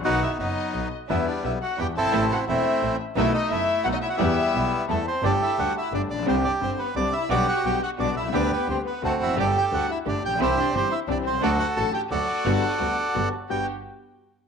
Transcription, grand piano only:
X:1
M:3/4
L:1/16
Q:1/4=174
K:Em
V:1 name="Grand piano" clef=bass
[B,,,B,,^D,F,B,F]2 z2 [F,,,F,,]2 z2 [B,,,B,,]2 z2 | [E,,D,E,G,B,E]2 z2 [B,,,B,,]2 z2 [E,,E,]2 z/2 F,,,/2 G,,,/2 ^G,,,/2 | [A,,,A,,C,E,A,E]2 z2 [E,,,E,,]2 z2 [A,,,A,,]2 z2 | [B,,,B,,^D,A,B,F]2 z2 [F,,,F,,]2 z2 [B,,,B,,]2 z2 |
[E,,E,G,B,G]2 z2 [B,,,B,,]2 z2 [E,,E,]2 z2 | [K:G] [G,,,G,,D,G,A,G]2 z2 [D,,D,G,A,G]2 z2 [G,,,G,,D,G,A,G]2 z/2 A,,,/2 _B,,,/2 =B,,,/2 | [C,,C,D,G,CG]2 z2 [G,,,G,,D,G,CG]2 z2 [C,,C,D,G,CG]2 z2 | [B,,,B,,D,G,B,F]2 z2 [B,,,B,,D,G,B,F]2 z2 [B,,,B,,D,G,B,F]2 z/2 B,,,/2 C,,/2 ^C,,/2 |
[D,,D,G,B,G]2 z2 [D,,D,G,B,G]2 z2 [D,,D,A,CF]2 z/2 E,,/2 =F,,/2 ^F,,/2 | [G,,,G,,D,G,A,G]2 z2 [D,,D,G,A,G]2 z2 [G,,,G,,D,G,A,G]2 z/2 A,,,/2 _B,,,/2 =B,,,/2 | [C,,C,E,G,CG]2 z2 [G,,,G,,E,G,CG]2 z2 [C,,C,E,G,CG]2 z/2 B,,,/2 C,,/2 ^C,,/2 | [D,,D,F,A,F]2 z2 [A,,,A,,D,F,A,F]2 z2 [D,,D,F,A,F]2 z2 |
[G,,,G,,D,G,B,F]2 z2 [D,,D,G,B,F]2 z2 [G,,,G,,D,G,B,F]2 z2 | [G,,G,B,F]2 z8 z2 |]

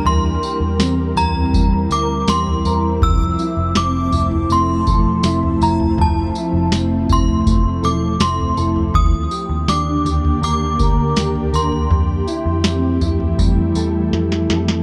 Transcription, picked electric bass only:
X:1
M:4/4
L:1/16
Q:1/4=81
K:F
V:1 name="Picked electric bass" clef=bass
E,,2 z E,, E,,2 E,,2 E,,2 D,,2 E,,2 E,,2 | F,,,2 z F,,, F,,,2 F,,,2 F,,,2 E,,,2 F,,,2 F,,,2 | F,,,2 z F,,, F,,,2 F,,,2 F,,,2 E,,,2 F,,,2 F,,,2 | _E,,2 z E,, E,,2 E,,2 E,,2 D,,2 E,,2 E,,2 |
F,,2 z F,, F,,2 F,,2 F,,2 E,,2 F,,2 F,,2 |]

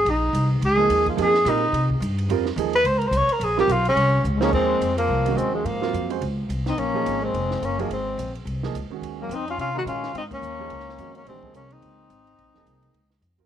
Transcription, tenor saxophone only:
X:1
M:4/4
L:1/16
Q:"Swing" 1/4=214
K:Bbdor
V:1 name="Tenor saxophone"
E6 z2 A6 F2 | A4 E6 z6 | z6 =B2 (3c2 _B2 c2 d2 B2 | A2 G2 F2 D6 z3/2 C/2 D2 |
[K:Ebdor] C6 B,6 C2 A,2 | B,6 z8 E2 | D6 C6 D2 B,2 | C6 z8 z2 |
z2 B,2 E2 F2 F2 G2 F4 | E2 D12 D2 | C4 D2 E8- E2- | E12 z4 |]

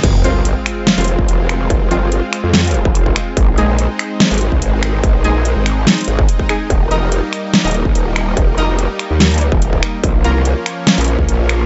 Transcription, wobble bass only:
X:1
M:4/4
L:1/16
Q:1/4=144
K:Fm
V:1 name="Wobble bass" clef=bass
F,,,2 G,,,3 z4 F,,,2 A,,, F,,,4 | F,,,2 G,,,3 z2 F,,4 F,,,3 z2 | A,,,2 B,,,3 z4 A,,,2 C,, A,,,4 | A,,,2 B,,,3 A,,,3 z2 A,,,2 z4 |
E,,,2 F,,,3 z4 E,,,2 G,,, E,,,4 | E,,,2 F,,,3 z2 E,,4 E,,,3 z2 | B,,,2 C,,3 z4 B,,,2 D,, B,,,4 |]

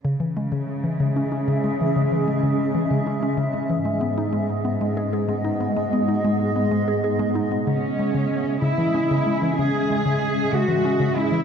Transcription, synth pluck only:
X:1
M:6/8
L:1/16
Q:3/8=63
K:C#m
V:1 name="Synth pluck" clef=bass
C, E, G, C, z E, C, C C C, G, E, | C, E, G, C, z E, C, C C C, G, E, | G, B, D G, z B, G, G G G, D B, | G, B, D G, z B, G, G G G, D B, |
C, z G, C, z2 C, E, C C, G, E, | C, z G, C, z2 C, E, C C, G, E, |]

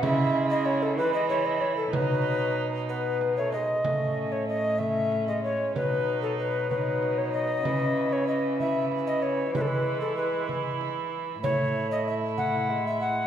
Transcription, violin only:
X:1
M:6/8
L:1/8
Q:3/8=63
K:Alyd
V:1 name="Violin"
E3 E3 | D4- D z | C3 C3 | D3 D3 |
E3 E3 | E6 | E6 |]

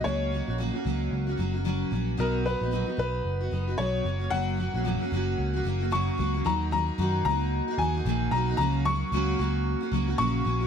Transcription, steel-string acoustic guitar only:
X:1
M:4/4
L:1/16
Q:"Swing 16ths" 1/4=112
K:F#
V:1 name="Steel-string acoustic guitar"
[C,F,A,CF]2 [F,A,CF] [A,CF] [C,F,A,CF] [A,CF] [F,A,CF]3 [A,CF] [F,A,CF] [A,CF] [C,F,A,CF]2 [F,A,CF]2 | [B,,F,B,DF]2 [F,B,DF] [B,DF] [B,,F,B,DF] [B,DF] [F,B,DF]3 [B,DF] [F,B,DF] [B,DF] [B,,F,B,DF]2 [F,A,CF] [F,A,CF] | [F,,C,F,A,CF]2 [F,A,CF] [F,A,CF] [F,,C,F,A,CF] [F,A,CF] [F,A,CF]3 [F,A,CF] [F,A,CF] [F,A,CF] [F,,C,F,A,CF]2 [F,A,CF] [F,A,CF] | [D,F,A,DF]2 [F,A,DF]2 [D,F,A,DF]2 [F,A,DF]3 [A,DF] [F,DF] [A,DF] [D,F,A,DF]2 [F,A,DF] [A,DF] |
[C,F,A,CF]2 [F,A,CF]2 [C,F,A,CF]2 [F,A,CF]3 [A,CF] [F,A,CF] [A,CF] [C,F,A,CF]2 [F,A,CF] [A,CF] |]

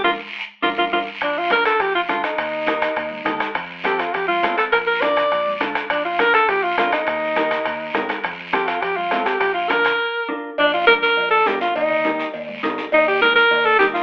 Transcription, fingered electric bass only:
X:1
M:4/4
L:1/8
Q:1/4=205
K:Bb
V:1 name="Fingered electric bass" clef=bass
B,,, z3 B,,, B,,, B,,, z | B,,,4 B,,,2 D,, z | E,,4 E,,2 E,, z | F,,4 F,,2 A,, z |
B,,,4 B,,,2 D,, z | B,,,4 B,,,2 D,, z | E,,4 E,,2 G,, z | F,,4 F,,2 A,, z |
B,,,4 z4 | B,,,4 B,,,2 D,,2 | E,,4 E,,2 G,,2 | E,,4 E,,2 E,,2 |]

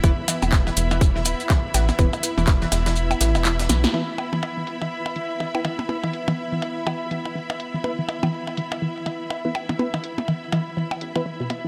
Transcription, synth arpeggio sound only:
X:1
M:4/4
L:1/16
Q:"Swing 16ths" 1/4=123
K:C
V:1 name="Synth arpeggio sound" clef=bass
E, z E, z2 E, z E, z E, z2 E, z E, z | E, z2 E, z E, z E, z2 E, z E, z E, z | E, z2 E, z E, z E, z2 E, z E, z E, z | z E, z E, z E, z2 E, z E, z E, z2 E, |
z E, z E, z2 E, z E, z E, z2 E, z E, | z E, z2 E, z E, z E, z2 E, E, B,, B, E, |]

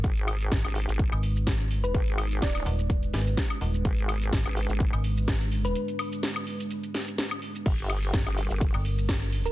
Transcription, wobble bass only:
X:1
M:4/4
L:1/16
Q:"Swing 16ths" 1/4=126
K:Ablyd
V:1 name="Wobble bass" clef=bass
A,,,4 z A,,,2 A,,,2 z6 z | A,,,4 E,,,2 z8 z2 | A,,,4 z A,,,2 A,,,2 z6 z | z16 |
G,,,4 z G,,,2 G,,,2 z6 z |]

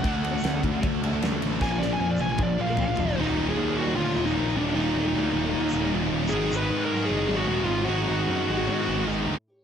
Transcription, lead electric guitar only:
X:1
M:4/4
L:1/16
Q:1/4=153
K:Bbphr
V:1 name="Lead electric guitar"
g6 z8 z2 | a a =d a a d a a d2 f6 | [K:Ebm] E3 A3 G2 F3 E3 =D2 | E12 z4 |
A3 c3 B2 A3 G3 F2 | G12 z4 |]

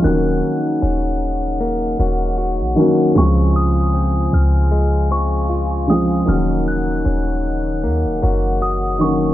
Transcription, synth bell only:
X:1
M:4/4
L:1/8
Q:"Swing 16ths" 1/4=77
K:Ebdor
V:1 name="Synth bell"
g'6 z2 | d' e'2 f'2 d'2 e' | f' g'4- g' e' d' |]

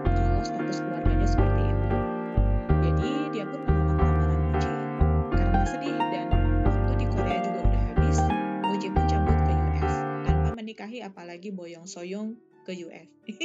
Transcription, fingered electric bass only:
X:1
M:4/4
L:1/16
Q:"Swing 16ths" 1/4=91
K:Gm
V:1 name="Fingered electric bass" clef=bass
F,,,2 z4 F,,,2 G,,,4 z2 G,,, z | E,,2 z4 E,,2 E,,4 z2 E,, z | F,,,2 z4 F,,,2 G,,,4 z2 G,,, z | E,,2 z4 E,,2 E,,4 z2 E,, z |]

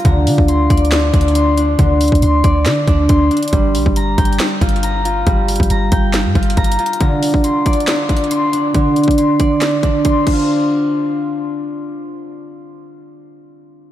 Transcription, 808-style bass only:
X:1
M:4/4
L:1/16
Q:1/4=138
K:Cmix
V:1 name="808-style bass" clef=bass
D,,2 D, D,,3 D,,4 D,,6 | D,,3 D,, D,,2 D,,2 D,2 D,,2 D,,2 z2 | G,,,2 B,,, G,,,3 G,,,2 z2 G,,,6 | G,,,3 G,,, G,,,2 G,,,3 G,, G,,,2 G,,,2 z2 |
z16 | z16 | z16 | z16 |]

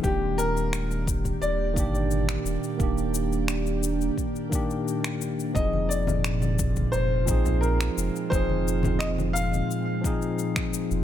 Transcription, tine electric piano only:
X:1
M:4/4
L:1/8
Q:1/4=87
K:Fdor
V:1 name="Tine electric piano"
[E,B,DG]4- [E,B,DG] [E,B,DG]3 | [E,B,DG]4- [E,B,DG] [E,B,DG]3 | [F,CEA]4- [F,CEA] [F,CEA]3 | [F,CEA]4- [F,CEA] [F,CEA]3 |]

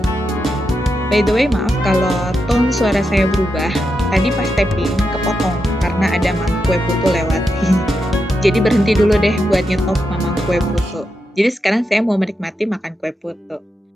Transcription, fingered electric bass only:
X:1
M:4/4
L:1/8
Q:"Swing" 1/4=145
K:G#dor
V:1 name="Fingered electric bass" clef=bass
=D,,2 C,, B,,, C,,2 B,,,2 | ^B,,,2 A,,, G,,, B,,,2 D,,2 | C,,2 D,, E,, A,,,2 G,,,2 | =A,,,2 B,,, C,, =E,,2 A,,,2 |
A,,,2 C,, B,,, C,,2 B,,,2 | ^B,,,2 D,, E,, D,,2 B,,,2 | C,,2 A,,, B,,, z4 |]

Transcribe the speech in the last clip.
By the way, maaf kalau tone suara saya berubah. Tadi pas tapping kepotong karena ada Mang Kue Putu lewat. Jadi berhenti dulu deh buat nyetop Mamang Kue Putu. Jadi sekarang saya mau menikmati makan kue putu.